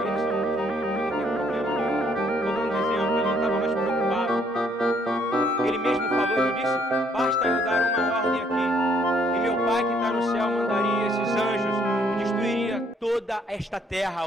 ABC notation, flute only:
X:1
M:4/4
L:1/16
Q:1/4=113
K:Eblyd
V:1 name="Flute"
g2 a2 b2 g2 b2 a2 b g2 g | a2 b2 c'2 b2 c'2 b2 a g2 b | [K:Fm] d'2 e'2 f'2 d'2 =e'2 =d'2 e' f' g'2 | =e'2 f'2 g'2 e'2 a'2 g'2 f' d' c'2 |
=a2 b2 c'2 a2 d'3 c' b e' d'2 | d'3 z c'8 z4 |]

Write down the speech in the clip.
Eles são teus filhos, eu não tenho problema nenhum. Estou dando um exemplo, ele não estava mais preocupado. Ele mesmo falou, ele não disse: Basta eu dar uma ordem aqui, e meu Pai que está no céu mandaria esses anjos e destruiria toda esta terra